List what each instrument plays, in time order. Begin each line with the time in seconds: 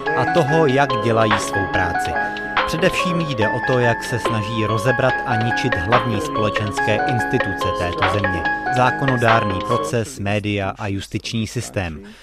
Already playing: tine electric piano C#3 E3 C#4, 808-style bass C#3, ambient pad C#4 G#4 E5
0.06 tine electric piano C#3, synth bell G#5 G#6, closed hi-hat
0.27 tine electric piano E3, synth bell F#5 F#6
0.37 808-style bass C#2, closed hi-hat
0.48 tine electric piano C#4, synth bell G#5 G#6
0.69 closed hi-hat
0.89 tine electric piano C#3, synth bell C5 C6, closed hi-hat
1.11 808-style bass C#2, tine electric piano E3
1.21 closed hi-hat
1.31 808-style bass C#3, synth bell C#5 C#6, clap, closed hi-hat
1.37 closed hi-hat
1.42 808-style bass C#2, closed hi-hat
1.47 closed hi-hat
1.53 synth bell G#5 G#6
1.63 808-style bass C#3
1.73 808-style bass G#1, tine electric piano G#2, ambient pad G#3 D#4 C5, synth bell G#5 G#6, closed hi-hat
1.95 tine electric piano C3, synth bell F#5 F#6
2.05 808-style bass G#1, closed hi-hat
2.15 tine electric piano G#3, synth bell G#5 G#6
2.37 closed hi-hat
2.47 808-style bass A1
2.58 tine electric piano G#2, synth bell C5 C6, clap, closed hi-hat
2.79 808-style bass G#2, tine electric piano C3
2.89 closed hi-hat
2.99 synth bell C#5 C#6
3.20 closed hi-hat
3.31 closed hi-hat
3.41 tine electric piano F#2, synth bell A5 A6, closed hi-hat
3.63 tine electric piano C#3, synth bell G#5 G#6
3.73 808-style bass F#1, closed hi-hat
3.83 tine electric piano F#3, synth bell A5 A6
4.04 808-style bass F#2, closed hi-hat
4.25 synth bell C5 C6, kick, snare
4.68 synth bell C#5 C#6
4.88 synth bell G#5 G#6
5.09 808-style bass C#2, tine electric piano C#3, synth bell G#5 G#6, closed hi-hat, impact
5.30 tine electric piano E3, synth bell F#5 F#6
5.41 808-style bass G#2, closed hi-hat
5.51 tine electric piano C#4, synth bell G#5 G#6
5.72 cross-stick, closed hi-hat
5.93 tine electric piano C#3, synth bell C5 C6, clap, closed hi-hat
6.14 808-style bass C#2, tine electric piano E3
6.25 closed hi-hat
6.35 synth bell C#5 C#6
6.56 808-style bass C#3, cross-stick, closed hi-hat
6.67 closed hi-hat
6.77 tine electric piano C#3, synth bell G#5 G#6, closed hi-hat
6.98 tine electric piano E3, synth bell F#5 F#6
7.08 808-style bass C#2, closed hi-hat
7.19 tine electric piano C#4, synth bell G#5 G#6
7.40 cross-stick, closed hi-hat
7.61 tine electric piano C#3, synth bell C5 C6, closed hi-hat
7.82 808-style bass C#2, tine electric piano E3
7.93 closed hi-hat
8.03 808-style bass C#3, synth bell C#5 C#6, clap, closed hi-hat
8.08 closed hi-hat
8.14 808-style bass C#2, closed hi-hat
8.19 closed hi-hat
8.24 synth bell G#5 G#6, cross-stick
8.35 808-style bass C#3
8.45 808-style bass G#1, tine electric piano G#2, synth bell G#5 G#6, closed hi-hat
8.66 tine electric piano C3, synth bell F#5 F#6
8.76 808-style bass G#1, closed hi-hat
8.87 tine electric piano G#3, synth bell G#5 G#6
9.08 cross-stick, closed hi-hat
9.18 808-style bass A1
9.29 tine electric piano G#2, synth bell C5 C6, clap, closed hi-hat
9.50 808-style bass G#2, tine electric piano C3
9.61 closed hi-hat
9.70 synth bell C#5 C#6